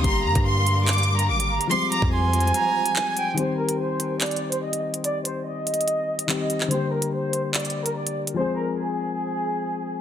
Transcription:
<<
  \new Staff \with { instrumentName = "Flute" } { \time 4/4 \key c \minor \tempo 4 = 144 bes''4 c'''2~ c'''8 bes''8 | d'''4 c'''4 bes''4 aes''8 g''8 | r1 | r1 |
r1 | r1 | }
  \new Staff \with { instrumentName = "Violin section" } { \time 4/4 \key c \minor c'''8 bes''8 c'''4 d'''8. bes''16 d'''8 r8 | c'''8 bes''8 aes''2. | c''8 bes'8 c''4 d''8. c''16 ees''8 r8 | d''8 c''8 ees''2 ees''4 |
c''8 bes'8 c''4 d''8. bes'16 d''8 r8 | c''8 bes'8 aes'2. | }
  \new Staff \with { instrumentName = "String section" } { \time 4/4 \key c \minor << { f''1~ | f''1 | r1 | r1 |
r1 | r1 | } \\ { <g d' bes'>1 | <f f' c''>1 | r1 | r1 |
r1 | r1 | } >> }
  \new Staff \with { instrumentName = "Synth keys" } { \clef bass \time 4/4 \key c \minor <d g bes g'>1 | <f g aes c'>1 | <ees g c' g'>1~ | <ees g c' g'>2. <ees g c' g'>4 |
<d g bes g'>1 | <f aes c' aes'>1 | }
  \new Staff \with { instrumentName = "808-style bass" } { \clef bass \time 4/4 \key c \minor g,,8 g,16 g,2~ g,16 aes,,8. r16 | r8. f,4~ f,16 r2 | r1 | r1 |
r1 | r1 | }
  \new DrumStaff \with { instrumentName = "Drums" } \drummode { \time 4/4 <hh bd>8. <hh bd>16 r8 hh8 <hc hh>32 hh32 hh32 hh16. hh16 r16 hh8 hh16 | hh8 hh16 bd16 \tuplet 3/2 { r16 r16 r16 hh16 hh16 hh16 } hh8. hh16 hc8 hh8 | hh8. hh16 r8 hh8 <hc hh>32 hh32 hh32 hh16. hh16 r16 hh8 hh16 | hh8 hh8 \tuplet 3/2 { r16 r16 r16 hh16 hh16 hh16 } hh8. hh16 hc8 hh16 hc16 |
hh8. hh16 r8 hh8 <hc hh>32 hh32 hh32 hh16. hh16 r16 hh8 hh16 | r4 r4 r4 r4 | }
>>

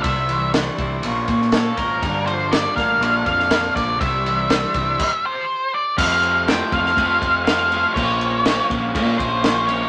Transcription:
<<
  \new Staff \with { instrumentName = "Lead electric guitar" } { \time 4/4 \key f \major \tempo 4 = 121 e''4 r2 a'8 bes'8~ | bes'8 c''8 d''8 f''4 f''4 d''8 | e''2~ e''8 c''4 d''8 | f''4 g''8 f''4. f''4 |
des''4. r4 c''4 des''8 | }
  \new Staff \with { instrumentName = "Clean electric guitar" } { \time 4/4 \key f \major c8 e8 d'8 e'8 bes,8 bes8 des'8 c''8 | g,8 f8 d'8 bes'8 bes,8 d8 bes8 f'8 | c8 e8 d'8 e'8 r2 | <f a c'>4 <f a c' e'>8 <f a c' e'>8 <f a c'>4 <f a c' e'>8 <f a c' e'>8 |
<bes, f bes des' f' c''>4 <bes, f bes des' f' c''>8 <bes, f bes des' f' c''>8 <bes, f bes des' f' c''>4 <bes, f bes des' f' c''>8 <bes, f bes des' f' c''>8 | }
  \new Staff \with { instrumentName = "Overdriven electric guitar" } { \time 4/4 \key f \major <c g c' e'>8 <g c' e'>4 <g c' e'>8 <bes, f bes des'>8 <f bes des'>8 <bes, f bes des'>8 <f bes des'>8 | <g, d g bes d'>8 <g bes d'>4 <g bes d'>8 <bes, d f bes d'>8 <f bes d'>8 <d f bes d'>8 <f bes d'>8 | <c g c' e'>8 <g c' e'>4 <g c' e'>8 r2 | <f, c f a c' f'>4 <f, c f a c' f'>8 <f, c f a c' f'>8 <f, c f a c' f'>4 <f, c f a c' f'>8 <f, c f a c' f'>8 |
<bes, f bes des'>4 <bes, f bes des'>8 <bes, f bes des'>8 <bes, f bes des'>4 <bes, f bes des'>8 <bes, f bes des'>8 | }
  \new Staff \with { instrumentName = "Fingered electric bass" } { \clef bass \time 4/4 \key f \major c,4. c,8 bes,,8 bes,4 aes,,8 | g,,4. a,,8 bes,,8 f,4 bes,,8 | c,4. c,8 r2 | f,4. f,8 f,8 f,4. |
bes,,4. bes,,8 bes,8 bes,,4. | }
  \new DrumStaff \with { instrumentName = "Drums" } \drummode { \time 4/4 <bd cymr>8 cymr8 <cymr sn>8 <bd cymr>8 cymr8 <bd cymr>16 sn16 <cymr sn>8 <bd cymr>8 | <bd cymr>8 cymr8 <cymr sn>8 <bd cymr sn>8 cymr8 <bd cymr>16 sn16 <cymr sn>8 <bd cymr>8 | <bd cymr>8 cymr8 <cymr sn>8 <bd cymr>8 <cymc bd>4 r4 | <cymc bd>8 cymc8 <cymc sn>8 <cymc bd>16 sn16 <cymc bd>8 <cymc bd>8 <cymc sn>8 cymc8 |
<cymc bd>8 cymc8 <cymc sn>8 <cymc bd>8 <cymc bd>8 <cymc bd>8 <cymc sn>8 cymc8 | }
>>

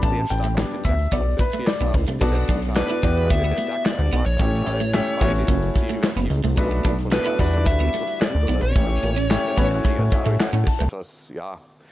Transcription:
<<
  \new Staff \with { instrumentName = "Lead electric guitar" } { \time 4/4 \key e \dorian \tempo 4 = 110 r1 | r4 b'4 e''4 d''8. cis''16~ | cis''4.~ cis''16 r2 r16 | r4 b'8 d''8 e''4 d''8. cis''16~ |
cis''4.~ cis''16 r2 r16 | }
  \new Staff \with { instrumentName = "Grand piano" } { \time 4/4 \key e \dorian << { a''8 g''4 e''8 d''8 b'8 d''8 r8 | r1 | r1 | r1 |
r2 r8 e''8 fis''8 a''8 | } \\ { <g b d'>8 r8 <g b d'>8 r2 r8 | <b d' fis' a' d''>8 r8 <b d' fis' a' d''>8 <b e' fis' g' d''>4. r4 | <a cis' e' g' cis''>8 r8 <a cis' e' g' e''>8 <a cis' e' fis' cis''>4. r4 | <a b d' fis' b'>8 r8 <a b d' fis' a'>8 <g d' e' fis' b'>4. r4 |
<a cis' e' g' cis''>8 r8 <a cis' e' g' cis''>8 <a cis' e' fis' b' cis''>4. r4 | } >> }
  \new Staff \with { instrumentName = "Clean electric guitar" } { \time 4/4 \key e \dorian a16 r8 a16 r8 b16 r16 b16 r8 a16 r16 b16 r16 a16 | b16 r16 d'16 r8 e'16 d'16 r8 b16 a16 r8. b16 r16 | a16 r8 a16 r8 b16 r16 cis'16 r8 a16 r16 b16 r16 a16 | b16 r16 d'16 r8 e'16 d'16 r8 b16 a16 r8. b16 r16 |
a16 r8 cis'16 r8 b16 r16 a16 r8 a16 r16 cis'16 r16 a16 | }
  \new Staff \with { instrumentName = "Analog synth bass" } { \clef bass \time 4/4 \key e \dorian a,,8 a,,8. r16 d,8 b,,8 r8. b,,16 cis,16 c,16 | b,,8 b,,8. r16 e,8 d,8 r8. d,16 b,,16 ais,,16 | a,,8 a,,8. r16 a,,8 fis,,8 r8. fis,,16 cis,16 c,16 | b,,8 b,,8. r16 e,8 d,8 r8. d,16 b,,16 ais,,16 |
a,,8 a,,8. r16 a,,8 r16 a,16 r16 a,16 r16 a,16 r16 c,16 | }
  \new DrumStaff \with { instrumentName = "Drums" } \drummode { \time 4/4 <hh bd>8 hh16 hh16 <hc sn>8 <hh bd>16 hh16 <hh bd>8 <hh bd>16 hh16 <hc sn>16 hh16 <hho bd>16 hh16 | <cymc bd>8 <hh bd>16 hh16 <hc sn>16 hh16 <hh bd>16 hh16 <hh bd>16 hh16 hh16 hh16 <hc sn>16 hh16 hh16 hh16 | <hh bd>8 hh16 hh16 <hc sn>16 hh16 <hh bd>16 hh16 <hh bd>16 hh16 <hh bd>16 hh16 <hc sn>16 hh16 hh16 hh16 | <hh bd>8 <hh bd>16 hh16 <hc sn>8 <hh bd>16 hh16 <hh bd>8 hh16 hh16 <hc sn>8 hh16 hh16 |
<hh bd>16 hh16 hh16 hh16 <hc sn>16 hh16 <hh bd>16 hh16 <hh bd>8 <hh bd>16 hh16 <hc sn>16 hh16 <hho bd>16 hh16 | }
>>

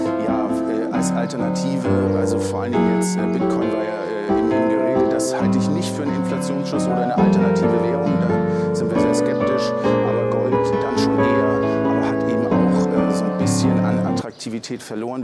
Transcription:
<<
  \new Staff \with { instrumentName = "Grand piano" } { \time 4/4 \key g \dorian \tempo 4 = 135 c''4~ c''16 r2 r8. | r8 bes'4~ bes'16 r4. r16 des''8~ | des''8 r2 e''4~ e''16 r16 | r2. ees''16 fis''8. |
c''8 bes'8 d''4. r4. | <cis'' d''>8 b'8 d''4. r4. | b'8 a'8 cis''4. r4. | c''8 a'8 d''4. r4. | }
  \new Staff \with { instrumentName = "Grand piano" } { \clef bass \time 4/4 \key g \dorian r1 | r1 | r1 | r1 |
<g, f bes>8 r4. <g, f bes>8 r4. | <b, a d'>4. r8 <bes, aes d'>2 | r8 <a, cis'>8 r2. | <d fis c'>2 <d fis c'>8 r4. | }
  \new Staff \with { instrumentName = "Nylon-string guitar" } { \time 4/4 \key g \dorian << { <a c' e'>8 <a c' e'>8 <a c' e'>4 <fis c' ees'>8 r8 <fis c' ees'>4 | <f bes d'>4. r8 <bes fes' aes'>8 r8 <bes fes' aes'>8 <a fes' g'>8~ | <a fes' g'>8 r4 <a e' g'>4. <a e' g'>8 r8 | <g c' ees'>4. <ges c'>4. <fis c' ees'>8 r8 |
<bes f' a'>4 <bes f' a'>4. <bes f' a'>4. | <d' a' cis''>8 r8 <d' a' cis''>4 <d' aes' c''>8 <d' aes' c''>4 <des' aes' b'>8~ | <des' aes' b'>4 <cis' gis' b'>4. <cis' gis' b'>4. | <fis c' ees'>8 r8 <fis c' ees'>4 r8 <fis c' ees'>4 <f bes c'>8 | } \\ { f2 d2 | g,2 ges2 | f2 c2 | a,2 d2 |
g2 d2 | b2 bes2 | a2 e2 | d2 a,2 | } >> }
>>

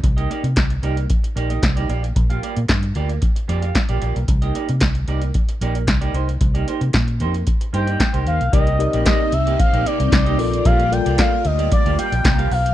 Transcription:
<<
  \new Staff \with { instrumentName = "Analog synth lead" } { \time 4/4 \key c \dorian \tempo 4 = 113 r1 | r1 | r1 | r2 r8 g''4 f''8 |
ees''4 ees''8 e''8 f''8 d''4. | f''8 g''8 f''8 ees''8 d''8 g''4 f''8 | }
  \new Staff \with { instrumentName = "Tine electric piano" } { \time 4/4 \key c \dorian r1 | r1 | r1 | r1 |
<ees' g' bes' d''>16 r16 <ees' g' bes' d''>4 r2 <f' a' bes' d''>8~ | <f' a' bes' d''>8 <f' a' bes' d''>4 r2 r8 | }
  \new Staff \with { instrumentName = "Clean electric guitar" } { \time 4/4 \key c \dorian r16 <bes ees' g' ees''>16 <bes ees' g' d''>16 r8. <bes ees' g' d''>8 r8 <bes ees' g' d''>16 <bes ees' g' ees''>16 r16 <bes ees' g' d''>16 <bes f' g' d''>16 r16 | r16 <bes f' g' f''>16 <bes f' g' d''>16 r8. <bes f' g' d''>8 r8 <bes f' g' d''>16 <bes f' g' f''>16 r16 <bes f' g' d''>16 <bes f' g' d''>16 r16 | r16 <bes ees' g' ees''>16 <bes ees' g' d''>16 r8. <bes ees' g' d''>8 r8 <bes ees' g' d''>8 r16 <bes ees' g' d''>16 <bes ees' g' c''>16 r16 | r16 <bes ees' g' d''>16 <bes ees' g' c''>16 r8. <bes ees' g' c''>8 r8 <bes ees' g' c''>16 <bes ees' g' d''>16 r16 <bes ees' g' c''>16 <bes ees' g' c''>16 r16 |
<bes ees' g' d''>8 r16 <bes ees' g' d''>16 <bes ees' g' d''>8 r16 <bes ees' g' d''>16 r16 <bes ees' g' d''>16 <bes ees' g' d''>16 r8 <bes ees' g' ees''>8 r16 | <bes f' g' d''>8 r16 <bes f' g' d''>16 <bes f' g' d''>8 r16 <bes f' g' d''>16 r16 <bes f' g' d''>16 <bes f' g' d''>16 r8 <bes f' g' f''>8 r16 | }
  \new Staff \with { instrumentName = "String machine" } { \time 4/4 \key c \dorian r1 | r1 | r1 | r1 |
<c bes c' ees'>2.~ <c bes c' ees'>8 <g f'>8~ | <g f'>1 | }
  \new Staff \with { instrumentName = "Fingered electric bass" } { \clef bass \time 4/4 \key c \dorian c,8 r16 c16 c,8 c,8 r8 bes,,8 c,8 bes,,8 | bes,,8 r16 bes,16 g,8 d,8 r8 f,8 r16 bes,,16 bes,,16 b,,16 | c,8 r16 c16 c,8 c,8 r8 bes,,8 c,8 c,8 | c,8 r16 c16 bes,8 f,8 r8 g,8 r16 c,16 ees,16 b,,16 |
c,8. bes,,16 r8 c,8 r16 bes,,16 r16 c,16 c,8 bes,,8 | bes,,8. c,16 r8 d,8 r16 d,16 r16 bes,,16 c,8 b,,8 | }
  \new DrumStaff \with { instrumentName = "Drums" } \drummode { \time 4/4 <hh bd>16 hh16 hh16 hh16 <hc hh bd sn>16 hh16 hh16 hh16 <hh bd>16 hh16 hh16 hh16 <hc hh bd sn>16 hh16 hh16 hh16 | <hh bd>16 hh16 hh16 hh16 <hc hh bd sn>16 hh16 hh16 hh16 <hh bd>16 hh16 hh16 hh16 <hc hh bd sn>16 hh16 hh16 hh16 | <hh bd>16 hh16 hh16 hh16 <hc hh bd sn>16 hh16 hh16 hh16 <hh bd>16 hh16 hh16 hh16 <hc hh bd sn>16 hh16 hh16 hh16 | <hh bd>16 hh16 hh16 hh16 <hc hh bd sn>16 hh16 hh16 hh16 <hh bd>16 hh16 hh16 hh16 <hc hh bd sn>16 hh16 hh16 hh16 |
<hh bd>16 hh16 hh16 hh16 <hc hh bd sn>8 hh16 hh16 <hh bd>16 hh16 hh16 hh16 <hc hh bd sn>16 hh16 hho16 hh16 | <hh bd>16 hh16 hh16 hh16 <hc hh bd sn>8 hh16 hh16 <hh bd>16 hh16 hh16 hh16 <hc hh bd sn>16 hh16 hho16 hh16 | }
>>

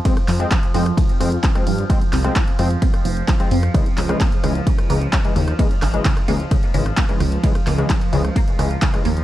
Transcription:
<<
  \new Staff \with { instrumentName = "Analog polysynth" } { \clef bass \time 4/4 \key des \lydian \tempo 4 = 130 <f aes c'>16 r8 <f aes c'>16 r8 <f aes c'>16 r8. <f aes c'>16 r8 <f aes c'>16 r8 | <f aes c'>16 r8 <f aes c'>16 r8 <f aes c'>16 r4. <f aes c'>16 r8 | <des fes aes>16 r8 <des fes aes>16 r8 <des fes aes>16 r8. <des fes aes>16 r8 <des fes aes>16 r8 | <des fes aes>16 r8 <des fes aes>16 r8 <des fes aes>16 r8. <des fes aes>16 r8 <des fes aes>16 r8 |
<des fes aes>16 r8 <des fes aes>16 r8 <des fes aes>16 r8. <des fes aes>16 r8 <des fes aes>16 r8 | }
  \new Staff \with { instrumentName = "Synth arpeggio sound" } { \clef bass \time 4/4 \key des \lydian c'8 f8 f8 c'8 f8 f8 c'8 f8 | f8 c'8 f8 f8 c'8 f8 f8 c'8 | des8 des8 bes8 des8 des8 bes8 des8 des8 | bes8 des8 des8 bes8 des8 des8 bes8 des8 |
des8 bes8 des8 des8 bes8 des8 des8 bes8 | }
  \new Staff \with { instrumentName = "Synth drone" } { \clef bass \time 4/4 \key des \lydian f1~ | f1~ | f1~ | f1~ |
f1 | }
  \new Staff \with { instrumentName = "Detuned saw bass" } { \clef bass \time 4/4 \key des \lydian r8 f,8 r8 f,8 r8 f,8 r8 g,8 | r8 c,8 r8 f,8 r8 f,,8 r8 f,8 | r8 des,8 r8 des,8 r8 des,8 r8 ees,8 | r8 aes,,8 r8 des,8 r8 aes,,8 r8 des,8 |
r8 des,8 r8 des,8 r8 des,8 r8 ees,8 | }
  \new DrumStaff \with { instrumentName = "Drums" } \drummode { \time 4/4 <hh bd cymr>16 <hh ss>16 <hc hho>16 hh16 <hc hh bd cymr ss>16 hh16 hho16 <hh ss>16 <hh bd cymr>16 hh16 <hho ss>16 hh16 <hc hh bd cymr>16 <hh ss>16 hho16 hh16 | <hh bd cymr ss>16 hh16 <hc hho>16 <hh ss>16 <hc hh bd cymr>16 hh16 <hho ss>16 hh16 <hh bd cymr>16 <hh ss>16 hho16 hh16 <hc hh bd cymr ss>16 hh16 hho16 <hh ss>16 | <hh bd cymr ss>16 hh16 <hc hho>16 <hh ss>16 <hc hh bd cymr>16 hh16 <hho ss>16 hh16 <hh bd cymr>16 <hh ss>16 hho16 hh16 <hc hh bd cymr ss>16 hh16 hho16 <hh ss>16 | <hh bd cymr>16 hh16 <hc hho ss>16 hh16 <hc hh bd cymr>16 <hh ss>16 hho16 hh16 <hh bd cymr ss>16 hh16 hho16 <hh ss>16 <hc hh bd cymr>16 hh16 <hho ss>16 hh16 |
<hh bd cymr>16 <hh ss>16 <hc hho>16 hh16 <hc hh bd cymr ss>16 hh16 hho16 <hh ss>16 <hh bd cymr>16 hh16 <hho ss>16 hh16 <hc hh bd cymr>16 <hh ss>16 hho16 hh16 | }
>>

